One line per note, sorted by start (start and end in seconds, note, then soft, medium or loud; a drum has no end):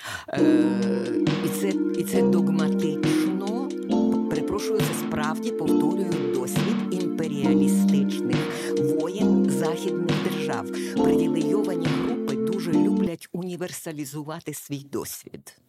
0.37 2.06 G3 medium
0.37 2.06 D4 medium
0.37 2.06 D#4 medium
0.37 2.07 F4 medium
0.37 2.07 A#4 medium
0.37 closed hi-hat medium
0.61 closed hi-hat soft
0.82 closed hi-hat medium
1.05 closed hi-hat medium
1.27 snare loud
1.27 closed hi-hat soft
1.50 closed hi-hat soft
1.71 closed hi-hat medium
1.94 closed hi-hat medium
2.13 3.82 G3 medium
2.13 3.82 C4 medium
2.13 3.83 D#4 medium
2.13 3.83 F4 medium
2.13 3.84 A#4 medium
2.13 closed hi-hat soft
2.38 closed hi-hat soft
2.59 closed hi-hat medium
2.82 closed hi-hat soft
3.03 snare loud
3.03 closed hi-hat medium
3.26 closed hi-hat soft
3.47 closed hi-hat medium
3.70 closed hi-hat medium
3.89 5.58 A3 medium
3.89 5.59 C4 medium
3.89 5.59 D4 medium
3.89 5.60 F4 medium
3.89 5.60 A4 medium
3.89 closed hi-hat soft
4.15 closed hi-hat soft
4.35 closed hi-hat medium
4.59 closed hi-hat medium
4.80 snare loud
4.80 closed hi-hat medium
5.03 closed hi-hat soft
5.24 closed hi-hat medium
5.47 closed hi-hat medium
5.66 7.35 G3 medium
5.66 7.35 A#3 medium
5.66 7.36 D4 medium
5.66 7.36 F4 medium
5.66 7.37 A4 medium
5.66 closed hi-hat soft
5.91 closed hi-hat soft
6.12 snare medium
6.12 closed hi-hat medium
6.35 closed hi-hat soft
6.56 snare loud
6.56 closed hi-hat soft
6.79 closed hi-hat soft
7.00 closed hi-hat medium
7.24 closed hi-hat medium
7.43 9.12 G3 medium
7.43 9.12 D4 medium
7.43 9.12 D#4 medium
7.43 9.13 F4 medium
7.43 9.13 A#4 medium
7.43 closed hi-hat medium
7.68 closed hi-hat soft
7.88 closed hi-hat medium
8.12 closed hi-hat medium
8.33 snare loud
8.33 closed hi-hat soft
8.56 closed hi-hat soft
8.77 closed hi-hat medium
9.00 closed hi-hat medium
9.19 10.88 G3 medium
9.19 10.88 C4 medium
9.19 10.89 D#4 medium
9.19 10.89 F4 medium
9.19 10.90 A#4 medium
9.19 closed hi-hat soft
9.44 closed hi-hat soft
9.65 closed hi-hat medium
9.88 closed hi-hat soft
10.09 snare loud
10.09 closed hi-hat soft
10.32 closed hi-hat soft
10.53 closed hi-hat medium
10.76 closed hi-hat medium
10.96 12.65 A3 medium
10.96 12.65 C4 medium
10.96 12.65 D4 medium
10.96 12.66 F4 medium
10.96 12.66 A4 medium
10.96 closed hi-hat soft
11.20 closed hi-hat soft
11.41 closed hi-hat medium
11.64 closed hi-hat soft
11.85 snare loud
11.85 closed hi-hat soft
12.09 closed hi-hat soft
12.29 closed hi-hat medium
12.53 closed hi-hat soft
12.72 13.07 G3 medium
12.72 13.07 A#3 medium
12.72 13.07 D4 medium
12.72 13.07 F4 medium
12.72 13.07 A4 medium
12.72 closed hi-hat soft
12.97 closed hi-hat soft